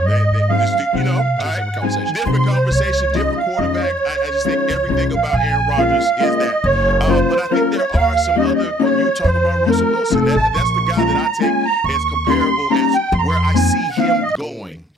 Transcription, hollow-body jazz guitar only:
X:1
M:3/4
L:1/8
Q:"Swing" 1/4=138
K:Db
V:1 name="Hollow-body jazz guitar"
z2 [G,A,CE] z [G,A,CE] z | z2 [G,A,CE] z [G,A,CE] z | z2 [F,A,DE] z [F,A,DE] z | z2 [F,A,DE] z [F,A,DE] z |
[K:Bbm] z2 [A,B,DF] z [A,B,DF] z | z2 [G,B,DF] z [G,B,DF] z | z2 [=G,B,DE] z [G,B,DE] z | z2 [F,=A,CE] z [F,A,CE] z |
z2 [A,B,DF] z [A,B,DF] z | z2 [=G,B,DE] z [G,B,DE] z | z2 [F,B,CE] z [F,B,CE] z |]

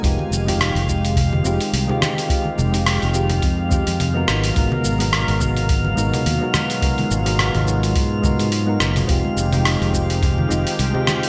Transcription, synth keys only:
X:1
M:4/4
L:1/16
Q:"Swing 16ths" 1/4=106
K:Fm
V:1 name="Synth keys"
[A,CEFG]3 [A,CEFG]3 [A,CEFG]4 [A,CEFG]2 z [A,CEFG]3 | [A,CEFG]3 [A,CEFG]3 [A,CEFG]4 [A,CEFG]2 z [A,=B,E_G_B]3 | [A,_CE_GB]3 [A,CEGB]3 [A,CEGB]4 [A,CEGB]2 z [A,CEGB]3 | [A,_CE_GB]3 [A,CEGB]3 [A,CEGB]4 [A,CEGB]2 z [A,CEGB]3 |
[A,CEFG]3 [A,CEFG]3 [A,CEFG]4 [A,CEFG]2 z [A,CEFG]3 |]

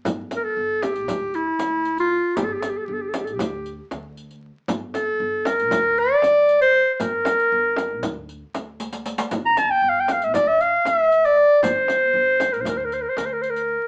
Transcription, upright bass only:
X:1
M:9/8
L:1/8
Q:3/8=78
K:none
V:1 name="Upright bass" clef=bass
G,,,2 G,,,2 D,,2 D,,3 | G,,,2 G,,,2 D,,2 D,,3 | G,,,2 G,,,2 D,,2 D,,3 | G,,,2 G,,,2 D,,2 D,,3 |
G,,,2 G,,,2 D,,2 D,,3 | G,,,2 G,,,2 D,,2 D,,3 |]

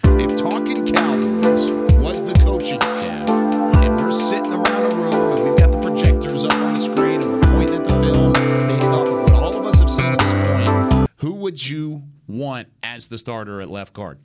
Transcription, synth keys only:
X:1
M:4/4
L:1/8
Q:"Swing 16ths" 1/4=65
K:Gmix
V:1 name="Synth keys"
[A,DFGB]3 [A,DFGB]4 [A,DFGA] | [A,DFGB]3 [A,DFGB]4 [CDEGA] | [CDEGB]3 [CDEGB]4 [CDEGA] |]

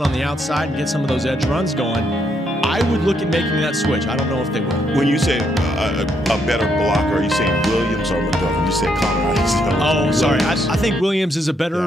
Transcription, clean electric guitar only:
X:1
M:4/4
L:1/16
Q:1/4=87
K:Db
V:1 name="Clean electric guitar"
E,2 D2 A,2 D2 A,2 F2 D2 F2 | E,2 A, B, E,2 B,2 E,2 C2 B,2 C2 | E,2 A,2 F2 E2 A,2 E2 A,2 E2 | E,2 E,2 C2 B,2 E,2 B,2 E,2 A, B, |]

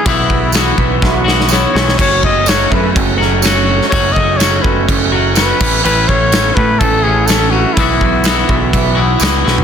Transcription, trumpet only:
X:1
M:4/4
L:1/8
Q:1/4=124
K:Bmix
V:1 name="Trumpet"
E2 F z F2 c2 | c d c B z2 c2 | c d c B z2 B2 | B c2 B A G A F |
E6 z2 |]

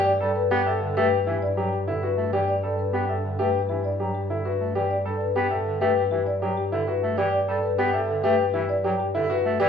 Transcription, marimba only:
X:1
M:4/4
L:1/16
Q:1/4=99
K:G
V:1 name="Marimba"
d z B z e z B z G d z G z B z d | d z B z e z B z G d z G z B z d | d z B z e z B z G d z G z B z d | d z B z e z B z G d z G z B z d |]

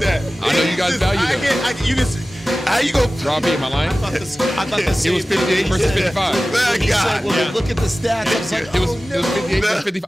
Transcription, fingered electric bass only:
X:1
M:4/4
L:1/8
Q:"Swing" 1/4=124
K:Am
V:1 name="Fingered electric bass" clef=bass
A,,, A,, A,,, G,,, E,, A,,, A,,, G,, | A,,, A,,, D,, A,,, E,, A,, C,, ^C,, | D,, D, D,, C,, A,, D,, D,, C, | D,, D,, G,, D,, A,, D, F,, F,, |
A,,, A,, A,,, G,,, E,, A,,, A,,, G,, |]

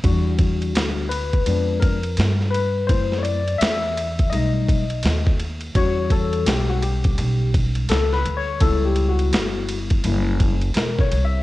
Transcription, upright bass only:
X:1
M:4/4
L:1/8
Q:"Swing 16ths" 1/4=84
K:Edor
V:1 name="Upright bass" clef=bass
E,,2 D,,2 =F,,2 G,,2 | F,,2 E,,2 B,,,2 ^D,,2 | E,,2 B,,,2 B,,,2 C,, D,, | C,,2 G,,,2 F,,,2 E,,, =C,, |]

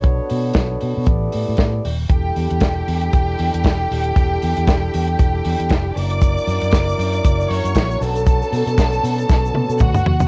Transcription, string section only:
X:1
M:4/4
L:1/8
Q:"Swing 16ths" 1/4=117
K:Edor
V:1 name="String section"
z8 | [Gg]8- | [Gg]6- [Gg] [dd']- | [dd']4- [dd'] [cc']2 [Aa]- |
[Aa]6 [Ff]2 |]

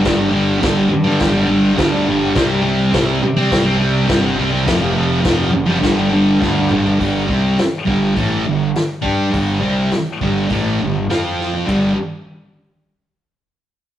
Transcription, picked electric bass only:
X:1
M:4/4
L:1/8
Q:1/4=103
K:C
V:1 name="Picked electric bass" clef=bass
G,,,2 G,,, G,, G,,,2 D,, G,,, | C,,2 C,, C, C,,2 G,,, C,, | F,,,2 F,,, ^F,,, G,,,2 D,, G,,, | G,,, C,, z G,,, A,,, G,,, z G,, |
G,,, C,, z G,,, A,,, G,,, F,,2 | G,,, z6 z |]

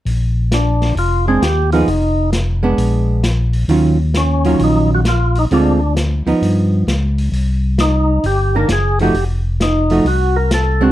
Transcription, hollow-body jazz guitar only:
X:1
M:4/4
L:1/8
Q:"Swing" 1/4=132
K:Bbmix
V:1 name="Hollow-body jazz guitar"
z4 z [A,CD] z [F,_CEA] | z3 [A,_CD]3 z2 | [E,_G,_DF] z2 [E,G,DF]3 z2 | [D,A,CF] z2 [F,_CE]3 z2 |
z4 z [E,B,D] z [F,=A,E_G] | z3 [F,=A,E_G] z3 [_A,CD] |]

